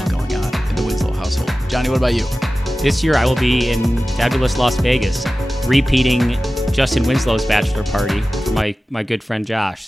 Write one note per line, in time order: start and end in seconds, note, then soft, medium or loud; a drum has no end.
0.00 8.62 C#3 medium
0.00 8.62 F#3 medium
0.00 8.62 A3 medium
0.00 1.94 F#4 medium
0.00 8.62 F#4 medium
0.00 8.62 C#5 medium
0.00 8.62 A5 medium
0.06 kick loud
0.06 closed hi-hat medium
0.06 shaker medium
0.19 0.28 F#2 medium
0.19 cross-stick medium
0.19 mid tom loud
0.19 shaker soft
0.30 0.46 F#1 loud
0.30 0.34 F#2 medium
0.30 0.75 F#4 medium
0.30 open hi-hat loud
0.43 0.49 B2 loud
0.43 closed hi-hat medium
0.43 shaker medium
0.53 0.61 B2 medium
0.53 kick loud
0.53 clap loud
0.53 closed hi-hat medium
0.53 shaker medium
0.66 0.73 F#1 medium
0.66 0.79 F#2 loud
0.66 cross-stick soft
0.66 shaker soft
0.77 0.85 F#1 medium
0.77 0.84 C#3 medium
0.77 0.87 C#4 medium
0.77 0.87 F#4 medium
0.77 1.44 F#4 medium
0.77 0.87 A4 medium
0.77 cross-stick medium
0.77 open hi-hat loud
0.90 1.05 F#1 medium
0.90 0.96 F#1 medium
0.90 0.98 C#4 medium
0.90 0.98 F#4 medium
0.90 0.98 A4 medium
0.90 closed hi-hat medium
0.90 shaker medium
1.00 1.08 F#2 loud
1.00 1.10 C#4 medium
1.00 1.10 F#4 medium
1.00 1.10 A4 loud
1.00 kick loud
1.00 cross-stick medium
1.00 closed hi-hat medium
1.00 shaker medium
1.14 1.20 F#2 loud
1.14 shaker soft
1.24 1.40 C#2 loud
1.24 1.29 F#2 medium
1.24 open hi-hat loud
1.37 1.43 B2 loud
1.37 cross-stick soft
1.37 closed hi-hat medium
1.37 shaker medium
1.48 kick loud
1.48 clap loud
1.48 closed hi-hat soft
1.48 shaker medium
1.60 1.70 F#2 medium
1.60 mid tom medium
1.60 shaker soft
1.72 1.88 E1 loud
1.72 cross-stick medium
1.72 open hi-hat loud
1.84 closed hi-hat medium
1.84 mid tom medium
1.84 shaker medium
1.95 5.72 B4 medium
1.95 kick loud
1.95 closed hi-hat medium
1.95 shaker medium
2.08 2.17 F#2 medium
2.08 cross-stick medium
2.08 mid tom loud
2.08 shaker soft
2.19 2.35 F#1 loud
2.19 2.23 F#2 medium
2.19 open hi-hat loud
2.32 2.38 B2 loud
2.32 closed hi-hat medium
2.32 shaker medium
2.42 2.50 B2 medium
2.42 kick loud
2.42 clap loud
2.42 closed hi-hat medium
2.42 shaker medium
2.55 2.62 F#1 medium
2.55 2.68 F#2 loud
2.55 cross-stick soft
2.55 shaker soft
2.66 2.74 F#1 medium
2.66 2.73 C#3 medium
2.66 2.76 C#4 medium
2.66 2.76 F#4 medium
2.66 2.76 A4 loud
2.66 cross-stick medium
2.66 open hi-hat loud
2.78 2.94 F#1 loud
2.78 2.85 F#1 medium
2.78 2.87 C#4 medium
2.78 2.87 F#4 medium
2.78 2.87 A4 medium
2.78 closed hi-hat medium
2.78 shaker medium
2.90 2.97 F#2 loud
2.90 kick loud
2.90 cross-stick medium
2.90 closed hi-hat medium
2.90 shaker medium
3.02 3.08 F#2 loud
3.02 shaker soft
3.13 3.29 C#2 loud
3.13 3.18 F#2 medium
3.13 3.23 C#4 medium
3.13 3.23 F#4 medium
3.13 3.23 A4 loud
3.13 open hi-hat loud
3.26 3.32 B2 loud
3.26 cross-stick soft
3.26 closed hi-hat medium
3.26 shaker medium
3.37 kick loud
3.37 clap loud
3.37 closed hi-hat soft
3.37 shaker medium
3.50 3.59 F#2 medium
3.50 3.58 C#4 medium
3.50 3.58 F#4 medium
3.50 3.58 A4 loud
3.50 shaker soft
3.61 3.77 E1 loud
3.61 cross-stick medium
3.61 open hi-hat loud
3.73 closed hi-hat medium
3.73 shaker medium
3.84 kick loud
3.84 closed hi-hat soft
3.84 shaker medium
3.97 4.06 F#2 medium
3.97 cross-stick medium
3.97 mid tom loud
3.97 shaker soft
4.08 4.24 F#1 loud
4.08 4.12 F#2 medium
4.08 open hi-hat loud
4.21 4.27 B2 loud
4.21 closed hi-hat medium
4.21 shaker medium
4.31 4.39 B2 medium
4.31 kick loud
4.31 clap loud
4.31 closed hi-hat medium
4.31 shaker medium
4.44 4.51 F#1 medium
4.44 4.57 F#2 loud
4.44 cross-stick soft
4.44 shaker soft
4.55 4.63 F#1 medium
4.55 4.62 C#3 medium
4.55 4.65 C#4 medium
4.55 4.65 F#4 medium
4.55 4.65 A4 medium
4.55 cross-stick medium
4.55 open hi-hat loud
4.68 4.83 F#1 medium
4.68 4.74 F#1 medium
4.68 4.76 C#4 medium
4.68 4.76 F#4 medium
4.68 4.76 A4 medium
4.68 closed hi-hat medium
4.68 shaker medium
4.79 4.86 F#2 loud
4.79 4.88 C#4 medium
4.79 4.88 F#4 medium
4.79 4.88 A4 loud
4.79 kick loud
4.79 cross-stick medium
4.79 closed hi-hat medium
4.79 shaker medium
4.92 4.97 F#2 loud
4.92 mid tom medium
4.92 shaker soft
5.02 5.18 F#1 medium
5.02 5.07 F#2 medium
5.02 kick medium
5.02 open hi-hat loud
5.15 5.21 B2 loud
5.15 cross-stick soft
5.15 closed hi-hat medium
5.15 shaker medium
5.26 kick loud
5.26 clap loud
5.26 closed hi-hat soft
5.26 shaker medium
5.39 5.48 F#2 medium
5.39 5.47 C#4 medium
5.39 5.47 F#4 medium
5.39 5.47 A4 loud
5.39 mid tom medium
5.39 shaker soft
5.50 5.66 F#1 loud
5.50 cross-stick medium
5.50 open hi-hat loud
5.63 closed hi-hat medium
5.63 mid tom medium
5.63 shaker medium
5.73 5.80 F#2 medium
5.73 8.62 F#4 medium
5.73 kick loud
5.73 closed hi-hat medium
5.73 shaker medium
5.86 5.95 F#2 medium
5.86 cross-stick medium
5.86 mid tom loud
5.86 shaker soft
5.97 6.13 F#1 loud
5.97 6.01 F#2 medium
5.97 open hi-hat loud
6.10 6.16 B2 loud
6.10 closed hi-hat medium
6.10 shaker medium
6.20 6.27 B2 medium
6.20 kick loud
6.20 clap loud
6.20 closed hi-hat medium
6.20 shaker medium
6.33 6.40 F#1 medium
6.33 6.46 F#2 loud
6.33 cross-stick soft
6.33 shaker soft
6.44 6.52 F#1 medium
6.44 6.51 C#3 medium
6.44 6.54 C#4 medium
6.44 6.54 F#4 medium
6.44 6.52 A4 medium
6.44 6.54 A4 loud
6.44 cross-stick medium
6.44 open hi-hat loud
6.57 6.71 F#1 loud
6.57 6.63 F#1 medium
6.57 6.65 C#4 medium
6.57 6.65 F#4 medium
6.57 6.64 A4 medium
6.57 6.65 A4 medium
6.57 closed hi-hat medium
6.57 shaker medium
6.68 6.75 F#2 loud
6.68 kick loud
6.68 cross-stick medium
6.68 closed hi-hat soft
6.68 shaker medium
6.80 6.86 F#2 loud
6.80 shaker soft
6.91 7.07 C#2 loud
6.91 6.96 F#2 medium
6.91 7.01 C#4 loud
6.91 7.00 E4 medium
6.91 7.01 F#4 medium
6.91 7.01 A4 loud
6.91 open hi-hat loud
7.04 7.10 B2 loud
7.04 7.11 E4 medium
7.04 cross-stick soft
7.04 closed hi-hat medium
7.04 shaker medium
7.15 kick loud
7.15 clap loud
7.15 closed hi-hat soft
7.15 shaker medium
7.27 7.37 F#2 medium
7.27 7.36 C#4 medium
7.27 7.36 F#4 medium
7.27 7.36 A4 loud
7.27 shaker soft
7.38 7.55 E1 loud
7.38 7.57 A4 medium
7.38 cross-stick medium
7.38 open hi-hat loud
7.51 closed hi-hat medium
7.51 shaker medium
7.62 7.69 F#2 medium
7.62 kick loud
7.62 closed hi-hat medium
7.62 shaker medium
7.75 7.84 F#2 medium
7.75 cross-stick medium
7.75 mid tom loud
7.75 shaker soft
7.86 8.02 F#1 loud
7.86 7.90 F#2 medium
7.86 open hi-hat loud
7.98 8.04 B2 loud
7.98 closed hi-hat medium
7.98 shaker medium
8.09 8.16 B2 medium
8.09 kick loud
8.09 clap loud
8.09 closed hi-hat medium
8.09 shaker medium
8.22 8.29 F#1 medium
8.22 8.34 F#2 loud
8.22 cross-stick soft
8.22 shaker soft
8.33 8.41 F#1 medium
8.33 8.40 C#3 medium
8.33 8.43 C#4 medium
8.33 8.43 F#4 medium
8.33 8.43 A4 medium
8.33 cross-stick medium
8.33 open hi-hat loud
8.46 8.61 F#1 medium
8.46 8.52 F#1 medium
8.46 8.54 C#4 medium
8.46 8.54 F#4 medium
8.46 8.53 F#4 medium
8.46 8.54 A4 medium
8.46 closed hi-hat medium
8.46 shaker medium
8.57 8.62 F#2 loud
8.57 8.62 C#4 medium
8.57 8.62 F#4 medium
8.57 8.62 A4 loud
8.57 kick loud
8.57 cross-stick medium
8.57 closed hi-hat medium
8.57 shaker medium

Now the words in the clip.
yeah. going on in the Winslow household. Johnny, what about you? This year I will be in fabulous Las Vegas, repeating Justin Winslow's bachelor party for my my good friend Josh.